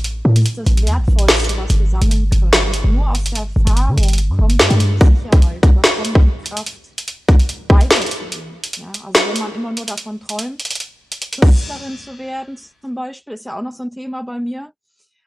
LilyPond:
<<
  \new Staff \with { instrumentName = "808-style bass" } { \clef bass \time 4/4 \key g \dorian \tempo 4 = 145 a,,8 a,8 r8 a,,8 e,16 a,,16 a,,4. | g,,8 a,,16 g,,8. g,,4~ g,,16 g,,4~ g,,16~ | g,,8 g,,16 g,,8 d16 g,,8. g,16 g,,8 g,16 g,8. | r1 |
r1 | r1 | r1 | r1 |
r1 | }
  \new DrumStaff \with { instrumentName = "Drums" } \drummode { \time 4/4 hh8. hh16 hh8 hh16 hh16 hh8. hh16 <hh sn>32 hh32 hh32 hh32 hh8 | hh8. hh16 hh8 hh8 sn8 hh8 r8 hh16 hh16 | hh8. hh16 hh8 hh32 hh32 hh32 hh32 hh8. hh16 <hh sn>16 hh16 hh8 | <hh bd>8. <hh bd>16 hh8 <hh bd>8 sn8 hh16 bd16 r8 hh16 hh16 |
hh8. hh16 hh8 <hh bd>16 hh16 hh8 bd16 hh16 <hh sn>32 hh32 hh32 hh32 hh8 | hh8. hh16 hh8 hh8 sn8 hh8 r8 hh16 hh16 | hh8. hh16 hh8 hh32 hh32 hh32 hh32 hh8. hh16 hh16 hh16 <cymc bd>8 | r4 r4 r4 r4 |
r4 r4 r4 r4 | }
>>